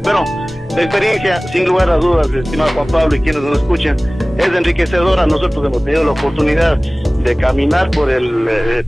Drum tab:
HH |x---x---x---x---xxxxx---xxxx----|x---x---x---o---x---x-x-x---x---|x---x---x---x---x---x---x-------|x---x---x---o---x---x-x-x---x---|
CP |----------------x---------------|----------------x---------------|----------------x---------------|----------------x---------------|
SD |--------------------------------|--------------------------------|------------r-------------------|--------------------------------|
BD |--------------------------------|o-----o-------------o---o-------|o-----o-------------o-------o---|o-----o-------------o---o-------|

HH |x---x---x---x-------------------|
CP |--------------------------------|
SD |----------------o---------------|
BD |o-----o---------o---------------|